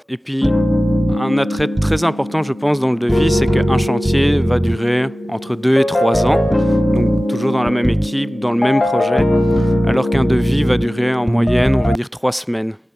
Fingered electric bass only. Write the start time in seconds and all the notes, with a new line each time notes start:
0.44 A#1
1.58 muted fingered electric bass stroke
1.77 G#1
3.10 F#1
3.48 F#1
4.05 F1
6.14 A1
6.52 A#1
7.66 muted fingered electric bass stroke
7.85 G#1
9.18 A#1
9.56 A#1
10.13 A#1
11.27 A#2
11.47 A#1
11.66 C2
11.85 C#2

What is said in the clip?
Et puis un attrait très important, je pense, dans le devis, c'est qu'un chantier va durer entre deux et trois ans, donc toujours dans la même équipe, dans le même projet, alors qu'un devis va durer en moyenne, on va dire, trois semaines.